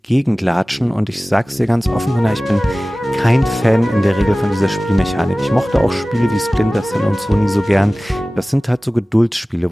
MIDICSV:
0, 0, Header, 1, 5, 480
1, 0, Start_track
1, 0, Key_signature, 6, "major"
1, 0, Tempo, 391134
1, 351, Time_signature, 2, 2, 24, 8
1, 11680, End_track
2, 0, Start_track
2, 0, Title_t, "Clarinet"
2, 0, Program_c, 0, 71
2, 2261, Note_on_c, 0, 66, 73
2, 2527, Note_on_c, 0, 68, 62
2, 2546, Note_off_c, 0, 66, 0
2, 2623, Note_off_c, 0, 68, 0
2, 2630, Note_on_c, 0, 70, 62
2, 2743, Note_off_c, 0, 70, 0
2, 2764, Note_on_c, 0, 71, 78
2, 2892, Note_on_c, 0, 73, 84
2, 2910, Note_off_c, 0, 71, 0
2, 3174, Note_on_c, 0, 71, 67
2, 3193, Note_off_c, 0, 73, 0
2, 3236, Note_on_c, 0, 70, 74
2, 3255, Note_off_c, 0, 71, 0
2, 3362, Note_off_c, 0, 70, 0
2, 3388, Note_on_c, 0, 68, 67
2, 3595, Note_on_c, 0, 71, 69
2, 3613, Note_off_c, 0, 68, 0
2, 3730, Note_on_c, 0, 70, 77
2, 3748, Note_off_c, 0, 71, 0
2, 4200, Note_off_c, 0, 70, 0
2, 4222, Note_on_c, 0, 66, 71
2, 4469, Note_on_c, 0, 68, 79
2, 4487, Note_off_c, 0, 66, 0
2, 4575, Note_off_c, 0, 68, 0
2, 4595, Note_on_c, 0, 70, 61
2, 4637, Note_off_c, 0, 70, 0
2, 4702, Note_on_c, 0, 71, 81
2, 4804, Note_off_c, 0, 71, 0
2, 4838, Note_on_c, 0, 73, 78
2, 5040, Note_off_c, 0, 73, 0
2, 5055, Note_on_c, 0, 71, 76
2, 5193, Note_on_c, 0, 70, 80
2, 5211, Note_off_c, 0, 71, 0
2, 5273, Note_on_c, 0, 68, 68
2, 5291, Note_off_c, 0, 70, 0
2, 5517, Note_on_c, 0, 71, 65
2, 5535, Note_off_c, 0, 68, 0
2, 5661, Note_on_c, 0, 70, 77
2, 5679, Note_off_c, 0, 71, 0
2, 6120, Note_off_c, 0, 70, 0
2, 6134, Note_on_c, 0, 66, 65
2, 6373, Note_on_c, 0, 68, 68
2, 6391, Note_off_c, 0, 66, 0
2, 6391, Note_on_c, 0, 66, 60
2, 6410, Note_off_c, 0, 68, 0
2, 6430, Note_on_c, 0, 68, 59
2, 6448, Note_off_c, 0, 66, 0
2, 6489, Note_on_c, 0, 70, 65
2, 6507, Note_off_c, 0, 68, 0
2, 6596, Note_on_c, 0, 71, 81
2, 6615, Note_off_c, 0, 70, 0
2, 6734, Note_on_c, 0, 73, 76
2, 6752, Note_off_c, 0, 71, 0
2, 6965, Note_on_c, 0, 71, 69
2, 6983, Note_off_c, 0, 73, 0
2, 7068, Note_off_c, 0, 71, 0
2, 7097, Note_on_c, 0, 70, 71
2, 7145, Note_off_c, 0, 70, 0
2, 7196, Note_on_c, 0, 68, 66
2, 7403, Note_off_c, 0, 68, 0
2, 7410, Note_on_c, 0, 71, 69
2, 7535, Note_on_c, 0, 70, 79
2, 7553, Note_off_c, 0, 71, 0
2, 8009, Note_on_c, 0, 66, 67
2, 8027, Note_off_c, 0, 70, 0
2, 8278, Note_on_c, 0, 68, 60
2, 8297, Note_off_c, 0, 66, 0
2, 8391, Note_on_c, 0, 70, 65
2, 8410, Note_off_c, 0, 68, 0
2, 8495, Note_off_c, 0, 70, 0
2, 8502, Note_on_c, 0, 71, 69
2, 8622, Note_on_c, 0, 73, 64
2, 8640, Note_off_c, 0, 71, 0
2, 8732, Note_on_c, 0, 71, 62
2, 8751, Note_off_c, 0, 73, 0
2, 8982, Note_on_c, 0, 70, 63
2, 9000, Note_off_c, 0, 71, 0
2, 9702, Note_off_c, 0, 70, 0
2, 9926, Note_on_c, 0, 66, 65
2, 10157, Note_off_c, 0, 66, 0
2, 11680, End_track
3, 0, Start_track
3, 0, Title_t, "Flugelhorn"
3, 0, Program_c, 1, 56
3, 2280, Note_on_c, 1, 66, 81
3, 2546, Note_on_c, 1, 68, 72
3, 2564, Note_off_c, 1, 66, 0
3, 2658, Note_off_c, 1, 68, 0
3, 2673, Note_on_c, 1, 70, 82
3, 2766, Note_off_c, 1, 70, 0
3, 2788, Note_on_c, 1, 71, 78
3, 2899, Note_on_c, 1, 73, 78
3, 2917, Note_off_c, 1, 71, 0
3, 3153, Note_on_c, 1, 71, 89
3, 3171, Note_off_c, 1, 73, 0
3, 3235, Note_on_c, 1, 70, 94
3, 3253, Note_off_c, 1, 71, 0
3, 3348, Note_off_c, 1, 70, 0
3, 3355, Note_on_c, 1, 68, 86
3, 3628, Note_on_c, 1, 71, 79
3, 3647, Note_off_c, 1, 68, 0
3, 3734, Note_on_c, 1, 70, 107
3, 3753, Note_off_c, 1, 71, 0
3, 4188, Note_off_c, 1, 70, 0
3, 4196, Note_on_c, 1, 66, 93
3, 4444, Note_on_c, 1, 68, 66
3, 4462, Note_off_c, 1, 66, 0
3, 4563, Note_off_c, 1, 68, 0
3, 4572, Note_on_c, 1, 70, 79
3, 4619, Note_off_c, 1, 70, 0
3, 4677, Note_on_c, 1, 71, 86
3, 4790, Note_off_c, 1, 71, 0
3, 4802, Note_on_c, 1, 73, 76
3, 5020, Note_off_c, 1, 73, 0
3, 5048, Note_on_c, 1, 71, 73
3, 5173, Note_on_c, 1, 70, 90
3, 5191, Note_off_c, 1, 71, 0
3, 5325, Note_on_c, 1, 68, 80
3, 5344, Note_off_c, 1, 70, 0
3, 5563, Note_on_c, 1, 71, 81
3, 5581, Note_off_c, 1, 68, 0
3, 5657, Note_on_c, 1, 70, 77
3, 5675, Note_off_c, 1, 71, 0
3, 6106, Note_off_c, 1, 70, 0
3, 6113, Note_on_c, 1, 66, 84
3, 6358, Note_on_c, 1, 68, 66
3, 6376, Note_off_c, 1, 66, 0
3, 6381, Note_on_c, 1, 66, 65
3, 6399, Note_off_c, 1, 68, 0
3, 6427, Note_on_c, 1, 68, 57
3, 6446, Note_off_c, 1, 66, 0
3, 6489, Note_on_c, 1, 70, 69
3, 6507, Note_off_c, 1, 68, 0
3, 6601, Note_on_c, 1, 71, 87
3, 6620, Note_off_c, 1, 70, 0
3, 6724, Note_on_c, 1, 73, 77
3, 6742, Note_off_c, 1, 71, 0
3, 6949, Note_on_c, 1, 71, 75
3, 6967, Note_off_c, 1, 73, 0
3, 7060, Note_off_c, 1, 71, 0
3, 7070, Note_on_c, 1, 70, 99
3, 7124, Note_off_c, 1, 70, 0
3, 7206, Note_on_c, 1, 68, 72
3, 7419, Note_off_c, 1, 68, 0
3, 7443, Note_on_c, 1, 71, 63
3, 7546, Note_on_c, 1, 70, 89
3, 7565, Note_off_c, 1, 71, 0
3, 8021, Note_on_c, 1, 66, 84
3, 8040, Note_off_c, 1, 70, 0
3, 8247, Note_on_c, 1, 68, 71
3, 8265, Note_off_c, 1, 66, 0
3, 8379, Note_on_c, 1, 70, 72
3, 8398, Note_off_c, 1, 68, 0
3, 8465, Note_off_c, 1, 70, 0
3, 8473, Note_on_c, 1, 71, 91
3, 8594, Note_on_c, 1, 73, 69
3, 8612, Note_off_c, 1, 71, 0
3, 8708, Note_on_c, 1, 71, 78
3, 8726, Note_off_c, 1, 73, 0
3, 8953, Note_on_c, 1, 70, 82
3, 8972, Note_off_c, 1, 71, 0
3, 9688, Note_off_c, 1, 70, 0
3, 9926, Note_on_c, 1, 66, 76
3, 10157, Note_off_c, 1, 66, 0
3, 11680, End_track
4, 0, Start_track
4, 0, Title_t, "Tuba"
4, 0, Program_c, 2, 58
4, 354, Note_on_c, 2, 30, 64
4, 619, Note_off_c, 2, 30, 0
4, 830, Note_on_c, 2, 37, 65
4, 1097, Note_off_c, 2, 37, 0
4, 1315, Note_on_c, 2, 30, 70
4, 1580, Note_off_c, 2, 30, 0
4, 1791, Note_on_c, 2, 37, 66
4, 2057, Note_off_c, 2, 37, 0
4, 2268, Note_on_c, 2, 42, 79
4, 2535, Note_off_c, 2, 42, 0
4, 2756, Note_on_c, 2, 37, 80
4, 3020, Note_off_c, 2, 37, 0
4, 3239, Note_on_c, 2, 42, 79
4, 3501, Note_off_c, 2, 42, 0
4, 3714, Note_on_c, 2, 37, 87
4, 3977, Note_off_c, 2, 37, 0
4, 4205, Note_on_c, 2, 35, 95
4, 4464, Note_off_c, 2, 35, 0
4, 4692, Note_on_c, 2, 35, 90
4, 4948, Note_off_c, 2, 35, 0
4, 5160, Note_on_c, 2, 37, 77
4, 5419, Note_off_c, 2, 37, 0
4, 5638, Note_on_c, 2, 32, 81
4, 5897, Note_off_c, 2, 32, 0
4, 6106, Note_on_c, 2, 42, 91
4, 6368, Note_off_c, 2, 42, 0
4, 6583, Note_on_c, 2, 37, 92
4, 6845, Note_off_c, 2, 37, 0
4, 7062, Note_on_c, 2, 42, 96
4, 7324, Note_off_c, 2, 42, 0
4, 7531, Note_on_c, 2, 37, 82
4, 7797, Note_off_c, 2, 37, 0
4, 8002, Note_on_c, 2, 35, 78
4, 8270, Note_off_c, 2, 35, 0
4, 8475, Note_on_c, 2, 42, 79
4, 8746, Note_off_c, 2, 42, 0
4, 8960, Note_on_c, 2, 30, 78
4, 9230, Note_off_c, 2, 30, 0
4, 9446, Note_on_c, 2, 37, 85
4, 9714, Note_off_c, 2, 37, 0
4, 9927, Note_on_c, 2, 30, 82
4, 10158, Note_off_c, 2, 30, 0
4, 11680, End_track
5, 0, Start_track
5, 0, Title_t, "Drums"
5, 2282, Note_on_c, 9, 36, 90
5, 2404, Note_off_c, 9, 36, 0
5, 2524, Note_on_c, 9, 38, 27
5, 2647, Note_off_c, 9, 38, 0
5, 2777, Note_on_c, 9, 38, 29
5, 2900, Note_off_c, 9, 38, 0
5, 3000, Note_on_c, 9, 38, 28
5, 3119, Note_off_c, 9, 38, 0
5, 3119, Note_on_c, 9, 38, 22
5, 3240, Note_on_c, 9, 36, 98
5, 3242, Note_off_c, 9, 38, 0
5, 3363, Note_off_c, 9, 36, 0
5, 3482, Note_on_c, 9, 38, 27
5, 3605, Note_off_c, 9, 38, 0
5, 3710, Note_on_c, 9, 38, 25
5, 3833, Note_off_c, 9, 38, 0
5, 3963, Note_on_c, 9, 38, 26
5, 4083, Note_off_c, 9, 38, 0
5, 4083, Note_on_c, 9, 38, 20
5, 4201, Note_on_c, 9, 36, 81
5, 4205, Note_off_c, 9, 38, 0
5, 4324, Note_off_c, 9, 36, 0
5, 4440, Note_on_c, 9, 38, 28
5, 4563, Note_off_c, 9, 38, 0
5, 4677, Note_on_c, 9, 38, 28
5, 4800, Note_off_c, 9, 38, 0
5, 4931, Note_on_c, 9, 38, 29
5, 5054, Note_off_c, 9, 38, 0
5, 5058, Note_on_c, 9, 38, 22
5, 5166, Note_on_c, 9, 36, 97
5, 5181, Note_off_c, 9, 38, 0
5, 5289, Note_off_c, 9, 36, 0
5, 5306, Note_on_c, 9, 38, 24
5, 5422, Note_off_c, 9, 38, 0
5, 5422, Note_on_c, 9, 38, 30
5, 5538, Note_off_c, 9, 38, 0
5, 5538, Note_on_c, 9, 38, 26
5, 5646, Note_off_c, 9, 38, 0
5, 5646, Note_on_c, 9, 38, 28
5, 5769, Note_off_c, 9, 38, 0
5, 5772, Note_on_c, 9, 38, 30
5, 5876, Note_off_c, 9, 38, 0
5, 5876, Note_on_c, 9, 38, 28
5, 5999, Note_off_c, 9, 38, 0
5, 6014, Note_on_c, 9, 38, 25
5, 6115, Note_on_c, 9, 36, 96
5, 6136, Note_off_c, 9, 38, 0
5, 6237, Note_off_c, 9, 36, 0
5, 6351, Note_on_c, 9, 38, 26
5, 6473, Note_off_c, 9, 38, 0
5, 6595, Note_on_c, 9, 38, 30
5, 6717, Note_off_c, 9, 38, 0
5, 6826, Note_on_c, 9, 38, 28
5, 6949, Note_off_c, 9, 38, 0
5, 6965, Note_on_c, 9, 38, 22
5, 7065, Note_on_c, 9, 36, 94
5, 7088, Note_off_c, 9, 38, 0
5, 7187, Note_off_c, 9, 36, 0
5, 7300, Note_on_c, 9, 38, 25
5, 7422, Note_off_c, 9, 38, 0
5, 7529, Note_on_c, 9, 38, 28
5, 7651, Note_off_c, 9, 38, 0
5, 7775, Note_on_c, 9, 38, 24
5, 7887, Note_off_c, 9, 38, 0
5, 7887, Note_on_c, 9, 38, 23
5, 8009, Note_off_c, 9, 38, 0
5, 8016, Note_on_c, 9, 36, 92
5, 8139, Note_off_c, 9, 36, 0
5, 8260, Note_on_c, 9, 38, 29
5, 8383, Note_off_c, 9, 38, 0
5, 8505, Note_on_c, 9, 38, 29
5, 8628, Note_off_c, 9, 38, 0
5, 8741, Note_on_c, 9, 38, 29
5, 8863, Note_off_c, 9, 38, 0
5, 8863, Note_on_c, 9, 38, 22
5, 8978, Note_on_c, 9, 36, 90
5, 8985, Note_off_c, 9, 38, 0
5, 9101, Note_off_c, 9, 36, 0
5, 9221, Note_on_c, 9, 38, 28
5, 9344, Note_off_c, 9, 38, 0
5, 9357, Note_on_c, 9, 38, 22
5, 9466, Note_off_c, 9, 38, 0
5, 9466, Note_on_c, 9, 38, 23
5, 9589, Note_off_c, 9, 38, 0
5, 9589, Note_on_c, 9, 38, 23
5, 9711, Note_off_c, 9, 38, 0
5, 9712, Note_on_c, 9, 38, 24
5, 9820, Note_off_c, 9, 38, 0
5, 9820, Note_on_c, 9, 38, 21
5, 9939, Note_on_c, 9, 36, 87
5, 9943, Note_off_c, 9, 38, 0
5, 10062, Note_off_c, 9, 36, 0
5, 11680, End_track
0, 0, End_of_file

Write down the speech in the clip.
Gegend latschen. Und ich sag's dir ganz offen, Gunnar, ich bin kein Fan in der Regel von dieser Spielmechanik. Ich mochte auch Spiele wie Splinter Cell und so nie so gern. Das sind halt so Geduldsspiele,